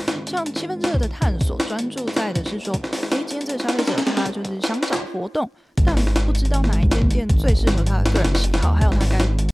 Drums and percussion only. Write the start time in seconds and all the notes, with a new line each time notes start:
0.08 snare, closed hi-hat
0.27 closed hi-hat
0.37 closed hi-hat
0.46 closed hi-hat
0.56 snare
0.84 snare, closed hi-hat
0.94 kick
1.03 closed hi-hat
1.22 kick, closed hi-hat
1.41 kick, closed hi-hat
1.60 snare, closed hi-hat
1.70 closed hi-hat
1.79 closed hi-hat
1.98 closed hi-hat
2.08 snare
2.16 snare, closed hi-hat
2.35 kick, closed hi-hat
2.46 snare
2.65 closed hi-hat
2.74 kick, closed hi-hat
2.84 snare
2.93 snare, open hi-hat
3.03 snare
3.12 snare, closed hi-hat
3.31 closed hi-hat
3.41 closed hi-hat
3.49 closed hi-hat
3.60 snare
3.69 snare, closed hi-hat
3.79 snare, closed hi-hat
3.87 snare, closed hi-hat
3.98 snare, closed hi-hat
4.07 snare, closed hi-hat
4.17 snare, closed hi-hat
4.26 kick, closed hi-hat
4.44 kick, closed hi-hat
4.64 snare, closed hi-hat
4.74 closed hi-hat
4.83 snare, closed hi-hat
4.93 snare, closed hi-hat
5.78 kick, closed hi-hat
5.88 snare
5.97 snare, open hi-hat
6.07 snare
6.16 snare, closed hi-hat
6.35 closed hi-hat
6.45 closed hi-hat
6.54 closed hi-hat
6.64 snare
6.73 closed hi-hat
6.83 kick
6.91 snare, closed hi-hat
7.02 kick
7.11 closed hi-hat
7.29 kick, closed hi-hat
7.48 kick, closed hi-hat
7.67 snare, closed hi-hat
7.78 closed hi-hat
7.86 closed hi-hat
8.05 snare, closed hi-hat
8.15 snare, closed hi-hat
8.24 snare, closed hi-hat
8.35 snare, closed hi-hat
8.44 closed hi-hat
8.54 snare
8.62 closed hi-hat
8.81 kick, closed hi-hat
8.92 snare
9.01 snare, open hi-hat
9.11 snare
9.20 snare, closed hi-hat
9.39 closed hi-hat